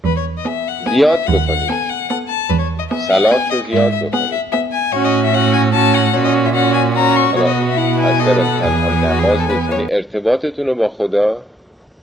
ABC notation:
X:1
M:3/4
L:1/16
Q:1/4=147
K:E
V:1 name="Violin"
B c2 d e2 f2 g2 e2 | f2 f2 g2 f2 f2 a2 | B c2 d e2 f2 g2 d2 | e2 e2 f2 e2 e2 g2 |
c d2 e f2 g2 a2 f2 | c d2 e f2 g2 ^a2 c'2 | c d2 e f2 g2 d2 f2 | g8- g2 z2 |]
V:2 name="Violin"
z4 G4 G4 | z4 A4 A4 | z4 G4 G4 | z4 G4 G4 |
F4 F4 F4 | F4 F4 F4 | F4 E4 A4 | G4 F G2 A B2 c2 |]
V:3 name="Viola"
z4 B,4 B,4 | z4 B,4 B,4 | z4 B,4 B,4 | z4 B,4 B,4 |
C4 C4 C4 | C4 C4 C4 | B,4 B,4 B,4 | B,8- B,2 z2 |]
V:4 name="Cello" clef=bass
E,,4 z8 | D,,4 z8 | E,,4 z8 | G,,4 z8 |
A,,12 | ^A,,12 | B,,12 | E,,8- E,,2 z2 |]